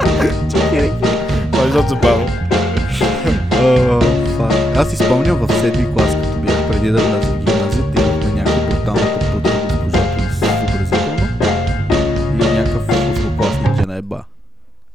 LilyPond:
<<
  \new Staff \with { instrumentName = "Upright piano" } { \time 4/4 \key ees \mixolydian \tempo 4 = 121 << { ees4. r4. <des'' bes''>8 <bes' g''>8~ | <bes' g''>8 r2. r8 | des4. r2 r8 | ees4. r2 r8 |
ees4. r2 r8 | r1 | des4. r4. <des'' bes''>8 <c'' aes''>8 | } \\ { <g' bes' ees''>8 r8 <g' bes' des'' ees''>8 r8 <g' bes' ees''>8 r4. | <g' aes' c'' f''>8 r8 <aes' c'' f''>8 r8 <aes' c'' f''>8 r8 <aes' c'' f''>8 r8 | <f' des'' ees''>8 r8 <f' des'' ees''>8 r8 <f' des'' ees''>8 r8 <fes' f' des'' ees''>8 r8 | <g' bes' ees''>8 r8 <g' bes' ees''>8 r8 <f' g' bes' ees''>8 r8 <g' bes' des''>8 r8 |
<g' bes' des''>8 r8 <g' bes' ees''>8 r8 <g' bes' d'' ees''>8 r8 <g' bes' ees''>8 r8 | <aes' c'' f''>8 r8 <aes' c'' ees'' f''>8 r8 <aes' c'' f''>8 r8 <aes' c'' ees'' f''>8 r8 | <f' des'' ees''>8 r8 <f' des'' d'' ees''>8 r8 <f' des'' f''>8 r4. | } >> }
  \new Staff \with { instrumentName = "Fingered electric bass" } { \clef bass \time 4/4 \key ees \mixolydian ees,8 r16 ees,16 ees,8. bes,,8 r16 des,16 ees,8. bes,,8 | f,8 r16 f,16 f,8. c,8 r16 ees,16 f,16 c,16 r16 ces,16 c,16 | des,8 r16 des,16 des,8. aes,,8 r16 c,16 des,16 aes,,16 r16 des,16 d,16 | ees,8 r16 ees,16 ees,8. bes,,8 r16 des,16 ees,16 bes,,16 r16 des,16 d,16 |
ees,8 r16 ees,16 ees,8. bes,,8 r16 des,16 ees,16 bes,,16 r16 ees,16 fes,16 | f,,8 r16 f,,16 aes,,8. f,,8 r16 aes,,16 bes,,16 f,,8. g,,16 | des,8 r16 des,16 des,8. aes,,16 des,8 r16 ees,16 r16 des,16 des8 | }
  \new DrumStaff \with { instrumentName = "Drums" } \drummode { \time 4/4 <hh bd sn>8 <hh bd>8 <hh sn>8 <hh bd>8 <hh sn>8 <hh bd sn>8 <hh sn>8 <hh bd>8 | <hh bd sn>8 <hh bd>8 <hh sn>8 <hh bd>8 <hh sn>8 <hh bd sn>8 <hh sn>8 <hh bd>8 | <hh bd sn>8 <hh bd>8 <hh sn>8 <hh bd>8 <hh sn>8 <hh bd>8 <hh sn>8 <hh bd>8 | <hh bd sn>8 <hh bd>8 <hh sn>8 <hh bd>8 <hh sn>8 <hh bd>8 <hh sn>8 <hh bd>8 |
<hh bd sn>8 <hh bd>8 <hh sn>8 <hh bd>8 <hh sn>8 <hh bd sn>8 <hh sn>8 <hh bd>8 | <hh bd sn>8 <hh bd>8 <hh sn>8 <hh bd>8 <hh sn>8 <hh bd>8 <hh sn>8 <hh bd>8 | <hh bd sn>8 <hh bd>8 <hh sn>8 <hh bd>8 <hh sn>8 <hh bd sn>8 sn8 toml16 tomfh16 | }
>>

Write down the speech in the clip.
чикирики. това е защото забавно. О, фак. Аз си спомням в седми клас, като бях преди да вляза в гимназията, имахме някаква бруталната путка госпожа по изобразително и някакъв осмокласник я наеба.